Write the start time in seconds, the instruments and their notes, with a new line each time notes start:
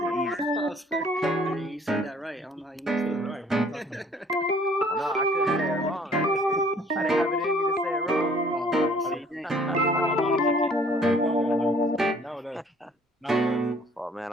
Already playing: tonewheel organ F4
0.39 tonewheel organ D4
0.92 tonewheel organ E4
1.05 tonewheel organ F#4
1.22 hollow-body jazz guitar E3 D4 G#4 C#5
1.87 hollow-body jazz guitar A2 G#3 C#4 D#4
2.86 hollow-body jazz guitar G#3 B3 D4
3.50 hollow-body jazz guitar A#2 G#3 B3 D4
4.30 tonewheel organ F4
4.49 tonewheel organ G4
4.81 tonewheel organ A4
5.15 tonewheel organ G4
5.47 hollow-body jazz guitar D#3 G3 C#4 F4
5.59 tonewheel organ D#4
6.12 hollow-body jazz guitar D#3 G3 C#4 F4, tonewheel organ F4
6.24 tonewheel organ G4
6.90 tonewheel organ D#4
7.09 hollow-body jazz guitar F3 C4 D#4 A#4, tonewheel organ F4
7.44 tonewheel organ G4
7.77 tonewheel organ F4
8.08 hollow-body jazz guitar F3 C4 D#4 A#4, tonewheel organ G4
8.21 tonewheel organ F4
8.72 hollow-body jazz guitar F3 C4 D#4 A#4
9.50 hollow-body jazz guitar D3 F3 C4
9.75 tonewheel organ F4 A4
10.18 tonewheel organ E4 G4
10.38 tonewheel organ D4 F4
10.71 tonewheel organ A#3 D4
11.02 hollow-body jazz guitar G2 F3 A#3 D4
11.98 hollow-body jazz guitar F3 A3 D4 G4
13.29 hollow-body jazz guitar B2 A3 D4 F#4